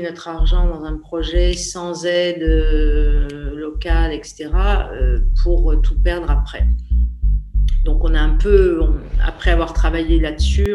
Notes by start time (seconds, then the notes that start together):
0.39 D#1
0.88 F#1
1.19 F#1
1.35 F#1
2.47 G1
2.61 C#1
2.79 D1
2.94 D#1
3.43 G1
3.74 G1
3.89 G1
4.52 F#1
5.01 G1
5.16 C#1
5.33 D1
5.47 D#1
5.96 F#1
6.28 G1
6.59 A#1
6.91 A#1
7.22 G1
7.54 G1
7.69 C#1
7.86 D1
8.01 D#1
8.50 G1
8.81 F#1
9.13 D#1
9.44 G1
9.76 F#1
9.92 G1
10.08 G1
10.39 C2
10.55 C#2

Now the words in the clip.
notre argent dans un projet sans aide euh, locale, etc., pour tout perdre après. Donc, on a un peu, après avoir travaillé là-dessus,